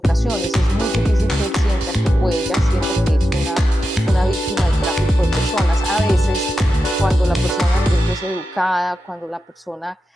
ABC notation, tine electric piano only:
X:1
M:4/4
L:1/16
Q:"Swing 16ths" 1/4=119
K:Amix
V:1 name="Tine electric piano"
[CEGB]6 [CEGB]8- [CEGB]2 | [CEGB]6 [CEGB]8- [CEGB]2 | [DFAB]6 [DFAB]8- [DFAB]2 | [DFAB]6 [DFAB]4- [DFAB] [DFAB] z [DFAd] [CEGB]2 |
z16 |]